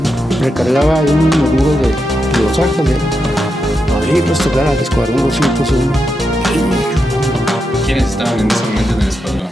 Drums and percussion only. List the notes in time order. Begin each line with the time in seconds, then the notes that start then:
0.05 snare, closed hi-hat
0.17 closed hi-hat
0.30 snare, closed hi-hat
0.43 closed hi-hat, mid tom
0.56 open hi-hat
0.69 closed hi-hat, mid tom
0.81 kick, closed hi-hat
0.95 closed hi-hat
1.07 closed hi-hat
1.20 closed hi-hat
1.33 snare, clap, closed hi-hat
1.46 closed hi-hat
1.58 kick, open hi-hat
1.72 closed hi-hat
1.84 kick, closed hi-hat
1.97 closed hi-hat, mid tom
2.09 closed hi-hat
2.22 closed hi-hat
2.35 snare, clap, closed hi-hat
2.48 closed hi-hat
2.61 open hi-hat
2.73 closed hi-hat
2.86 kick, closed hi-hat
2.99 closed hi-hat
3.12 closed hi-hat
3.24 closed hi-hat, mid tom
3.37 snare, clap, closed hi-hat
3.51 closed hi-hat
3.63 open hi-hat
3.76 kick, closed hi-hat
3.88 kick, closed hi-hat
4.02 closed hi-hat
4.15 closed hi-hat
4.27 closed hi-hat
4.40 snare, clap, closed hi-hat
4.53 closed hi-hat, mid tom
4.66 open hi-hat
4.78 closed hi-hat, mid tom
4.91 kick, closed hi-hat
5.05 closed hi-hat
5.18 closed hi-hat
5.29 closed hi-hat
5.42 snare, clap, closed hi-hat
5.56 closed hi-hat
5.68 kick, open hi-hat
5.81 closed hi-hat
5.94 kick, closed hi-hat
6.07 closed hi-hat, mid tom
6.20 closed hi-hat
6.33 closed hi-hat
6.45 snare, clap, closed hi-hat
6.58 closed hi-hat
6.71 open hi-hat
6.84 closed hi-hat
6.97 kick, closed hi-hat
7.10 closed hi-hat
7.22 closed hi-hat
7.35 closed hi-hat, mid tom
7.48 snare, clap, closed hi-hat
7.61 closed hi-hat
7.74 open hi-hat
7.86 kick, closed hi-hat
8.00 kick, closed hi-hat
8.12 closed hi-hat
8.25 snare, closed hi-hat
8.38 closed hi-hat
8.50 snare, clap, closed hi-hat, high tom
8.63 closed hi-hat, mid tom, high tom
8.76 open hi-hat, mid tom
8.89 closed hi-hat, mid tom
9.01 kick, closed hi-hat, crash
9.15 closed hi-hat
9.27 closed hi-hat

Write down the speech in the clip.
recargaba ahí en los muros de, los arcos de a oírlos tocar al Escuadrón 201. Y, ¿Quiénes estaban en ese momento en el escuadrón?